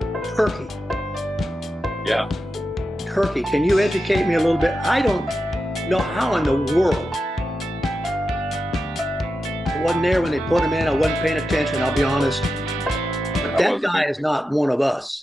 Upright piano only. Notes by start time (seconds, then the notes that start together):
0.00 A4
0.15 C5
0.22 B4
0.90 C5
1.14 D5
1.84 C5
2.06 B4
2.55 A4
3.44 A5
4.14 G5
4.37 F5
4.60 G5
4.84 G5
5.27 E5
5.99 C5
6.45 B4
7.12 A5
7.83 G5
8.04 F5
8.99 E5
9.65 G5
9.88 A5
10.56 A5
11.03 E5
11.51 D5
11.94 D5
12.19 B4
12.86 C5
13.34 D5
13.56 E5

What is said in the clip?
Turkey. Yeah. Turkey. Can you educate me a little bit? I don't know how in the world. I wasn't there when they put him in. I wasn't paying attention. I'll be honest. But that guy is not one of us.